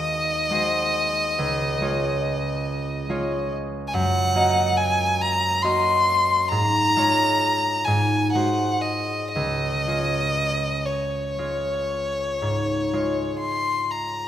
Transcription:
Already playing: D#2 G#3 F#4 G#4 C5 D#5
0.51 G#3 F#4 C5
1.39 C#2
1.81 G#3 F4 C#5
3.09 G#3 F4 C#5
3.88 G#5
3.94 F#2 F#5
4.35 A#3 F#4 D#5
4.77 G#5
5.22 A#5
5.62 A#3 F#4 D#5 C6
6.49 G#2 A#5
6.96 G#3 F4 C#5
7.85 G#2 G#5
8.33 G#3 F#4 C5 F#5
8.81 D#5
9.32 C#2 D#5
9.87 G#3 F4 C#5
10.86 C#5
11.38 G#3 F4 C#5
12.42 G#2
12.93 G#3 F4 C#5
13.39 C6
13.90 A#5

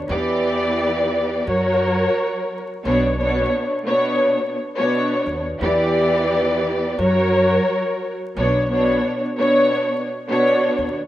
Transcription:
0.09 E2 E3 B3 G4 D5
1.47 F#2 F#3 F#4 A#4 C#5
2.85 B1 B2 B3 D4 C#5
3.19 B2 B3 D4 C#5
3.86 B2 B3 D4 C#5
4.77 B2 B3 D4 C#5
5.26 D#2
5.61 E2 E3 B3 G4 D5
6.99 F#2 F#3 F#4 A#4 C#5
8.37 B1 B2 B3 D4 C#5
8.70 B2 B3 D4 C#5
9.38 B2 B3 D4 C#5
10.29 B2 B3 D4 C#5
10.78 D#2

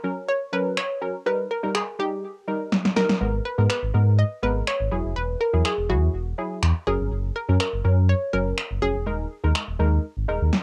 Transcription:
Already playing: A#4
0.04 F#3 C#4 A#4
0.29 C#5
0.53 F#3 C#4 A#4 B4
0.77 C#5, finger snap
1.01 F#3 C#4 A#4
1.26 G3 D#4 A#4 B4
1.51 A#4
1.63 G3 D#4 A#4
1.75 G#4, finger snap
1.99 G3 D#4 G4
2.48 G3 D#4 A#4
2.72 snare
2.85 snare
2.96 G3 D#4 A#4, snare
3.10 snare
3.21 G#1 G#3 B3 A#4
3.45 B4
3.58 G#2 G#3 B3 A#4
3.70 B4, finger snap
3.83 G#1
3.94 G#2 G#3 B3 A#4
4.19 D#5
4.43 G#1 G#3 B3 A#4 B4
4.67 C#5, finger snap
4.80 G#1
4.92 E1 F#3 E4 G#4
5.05 F1
5.16 E1 B4
5.41 A#4
5.53 E2 F#3 E4 G#4
5.65 G#4, finger snap
5.78 E1
5.89 E2 F#3 E4 F#4 G#4
6.14 E1
6.38 F#3 E4 G#4
6.62 E2, finger snap
6.87 F#1 F#3 C#4 G#4 A#4
7.00 G1
7.11 F#1
7.36 A#4
7.49 F#2 F#3 C#4 A#4
7.60 A#4, finger snap
7.73 F#1
7.84 F#2 F#3 C#4 A#4
8.09 C#5
8.33 F#1 F#3 C#4 A#4
8.58 finger snap
8.71 F#1
8.82 F1 F#3 C#4 G#4
8.95 E1
9.06 D#1 G#3 D#4 A#4
9.44 D#2 G#3 D#4 A#4
9.55 finger snap
9.68 D#1
9.79 D#2 G#3 D#4 A#4
10.17 G#1
10.28 D#1 G#3 D#4 A#4
10.42 D#2
10.53 snare

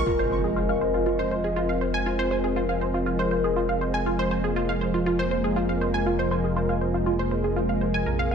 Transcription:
Already playing: F4 A#4 D#5 G#5
0.06 F1 F2 C3 F3 G#3 C4 F4, impact
0.19 C5
0.31 C5
0.44 G#4
0.56 F4
0.69 F5
0.81 C5
0.94 F4
1.06 F4
1.19 C5
1.31 C5
1.44 G#4
1.56 F4
1.69 F5
1.81 C5
1.94 G#5
2.06 F4
2.19 C5
2.31 C5
2.44 G#4
2.56 F4
2.69 F5
2.81 C5
2.94 F4
3.06 F4
3.19 C5
3.31 C5
3.44 G#4
3.56 F4
3.69 F5
3.81 C5
3.94 G#5
4.06 A#3 F4
4.19 C5
4.31 C5
4.44 G#4
4.56 F4
4.69 F5
4.81 C5
4.94 F4
5.06 F4
5.19 C5
5.31 C5
5.44 G#4
5.56 F4
5.69 F5
5.81 C5
5.94 G#5
6.06 F4
6.19 C5
6.31 C5
6.44 G#4
6.56 F4
6.69 F5
6.81 C5
6.94 F4
7.06 F4
7.19 C5
7.31 C5
7.44 G#4
7.56 F4
7.69 F5
7.81 C5
7.94 G#5
8.06 A#1 A#3 F4 A#4
8.19 F5
8.31 F5

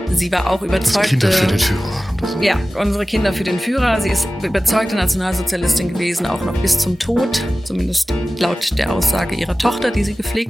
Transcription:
Already playing: A#3 D4 F4 A4
0.07 G1, muted clean electric guitar stroke, kick, open hi-hat, shaker
0.24 muted clean electric guitar stroke, closed hi-hat, shaker
0.37 F4 A#4 D5, kick, closed hi-hat, shaker
0.54 muted clean electric guitar stroke, closed hi-hat, shaker
0.68 D2 A#3 D4 F4 A4 A#4 E5, kick, closed hi-hat, shaker
0.85 muted clean electric guitar stroke, snare, closed hi-hat, shaker
1.00 muted clean electric guitar stroke, snare, shaker
1.16 closed hi-hat, shaker
1.30 D2 F4 A#4 D5, closed hi-hat, shaker
1.46 F1 A#3 D4 F4 A4, muted clean electric guitar stroke, closed hi-hat, shaker
1.61 G1 F4 A#4 D5, kick, closed hi-hat, shaker
1.77 closed hi-hat, shaker
1.92 closed hi-hat, shaker
2.08 F1, muted clean electric guitar stroke, kick, closed hi-hat, shaker
2.23 A#3 D4 F4 A4, muted clean electric guitar stroke, snare, shaker
2.39 F4 A#4 D5, muted fingered electric bass stroke, shaker
2.53 G1, muted clean electric guitar stroke, kick, open hi-hat, shaker
2.70 muted clean electric guitar stroke, closed hi-hat, shaker
2.84 muted clean electric guitar stroke, kick, closed hi-hat, shaker
3.01 muted clean electric guitar stroke, closed hi-hat, shaker
3.15 D2 A#3 D4 F4 A4 A#4 D5, kick, closed hi-hat, shaker
3.32 muted clean electric guitar stroke, closed hi-hat, shaker
3.46 F4 A#4 D5, snare, shaker
3.62 closed hi-hat, shaker
3.77 D2, muted clean electric guitar stroke, kick, closed hi-hat, shaker
3.92 F1 A#3 D4 F4 A4 A#4 D5, closed hi-hat, shaker
4.07 G1 F4 A#4 D5, kick, closed hi-hat, shaker
4.25 closed hi-hat, shaker
4.40 closed hi-hat, shaker
4.55 F1, muted clean electric guitar stroke, kick, closed hi-hat, shaker
4.68 A#3 D4 F4 A4, muted clean electric guitar stroke, snare, shaker
4.85 F4 A#4 D5, muted fingered electric bass stroke, closed hi-hat, shaker
5.00 G1, muted clean electric guitar stroke, kick, open hi-hat, shaker
5.16 muted clean electric guitar stroke, closed hi-hat, shaker
5.31 F4 A#4 D5, kick, closed hi-hat, shaker
5.48 muted clean electric guitar stroke, closed hi-hat, shaker
5.61 D2 A#3 D4 F4 A#4 C5 E5, kick, closed hi-hat, shaker
5.79 muted clean electric guitar stroke, snare, closed hi-hat, shaker
5.93 muted clean electric guitar stroke, snare, shaker
6.10 closed hi-hat, shaker
6.24 D2 F4 A#4 D5, closed hi-hat, shaker
6.40 F1 A#3 D4 F4 C5, muted clean electric guitar stroke, closed hi-hat, shaker
6.54 G1 F4 A#4 D5, kick, closed hi-hat, shaker
6.71 closed hi-hat, shaker
6.86 closed hi-hat, shaker
7.01 F1, muted clean electric guitar stroke, closed hi-hat, shaker
7.16 A#3 D4 F4 A4, muted clean electric guitar stroke, snare, shaker
7.32 G1 F4 A#4 D5, closed hi-hat, shaker
7.47 muted clean electric guitar stroke, kick, open hi-hat, shaker
7.64 muted clean electric guitar stroke, closed hi-hat, shaker
7.78 muted clean electric guitar stroke, kick, closed hi-hat, shaker
7.94 muted clean electric guitar stroke, shaker
8.09 D2 A#3 D4 F4 A4 A#4 D5, kick, closed hi-hat, shaker
8.25 muted clean electric guitar stroke, snare, closed hi-hat, shaker
8.40 F4 A#4 D5, snare, shaker
8.56 closed hi-hat, shaker
8.71 D2, muted clean electric guitar stroke, kick, closed hi-hat, shaker
8.86 F1 A#3 D4 F4 A4 A#4 D5, closed hi-hat, shaker
9.01 G1 F4 A#4 D5, kick, closed hi-hat, shaker
9.18 closed hi-hat, shaker
9.32 closed hi-hat, shaker
9.49 F1, muted clean electric guitar stroke, kick, closed hi-hat, shaker
9.63 A#3 D4 F4 A4, muted clean electric guitar stroke, snare, shaker
9.80 F4 A#4 D5, muted fingered electric bass stroke, closed hi-hat, shaker
9.94 G1, muted clean electric guitar stroke, kick, open hi-hat, shaker
10.11 muted clean electric guitar stroke, closed hi-hat, shaker
10.24 F4 A#4 D5, kick, closed hi-hat, shaker

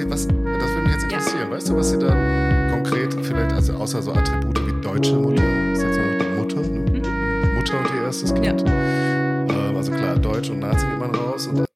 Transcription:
Already playing: F#3 C#4 E4 A#4
0.05 G#1
0.30 kick
0.46 A#4
0.86 kick
1.12 G#4
1.27 cross-stick
1.66 A#1 F#3 C#4
1.71 E4 A#4
2.07 C#2 C#3 C#4 F#4, kick
2.12 D#4 B4
2.19 E4
2.51 kick
2.92 cross-stick
3.18 cross-stick
3.33 C#2 E4
3.59 kick
4.15 C#2 G#4, kick
4.56 cross-stick
4.95 C#3 C#4
4.99 E4 G#4
5.36 F#1 F#3 C#4 A#4, kick, closed hi-hat
5.40 E4 A#4
5.79 C#5, shaker
6.20 cross-stick, closed hi-hat
6.63 G#1, shaker
6.87 kick
7.03 A#4, closed hi-hat
7.44 kick, shaker
7.69 G#4
7.85 cross-stick, closed hi-hat
8.24 A#1 F#3 C#4, shaker
8.29 E4 C#5
8.65 C#3 C#4 F#4, kick, closed hi-hat
8.70 E4 B4
9.08 shaker
9.49 cross-stick, closed hi-hat
9.91 E4, shaker
10.16 kick
10.33 closed hi-hat
10.72 G#4, kick, shaker
11.14 cross-stick, closed hi-hat
11.52 C#3 C#4, shaker
11.57 E4 B4

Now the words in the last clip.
was, das würde mich jetzt interessieren. Weißt du, was sie dann konkret vielleicht, also außer so Attribute wie deutsche Mutter, ist jetzt nur noch die Mutter, ne? Die Mutter und ihr erstes Mhm. Ja. Kind. Ähm, also klar, Deutsch und Nazi nimmt man raus und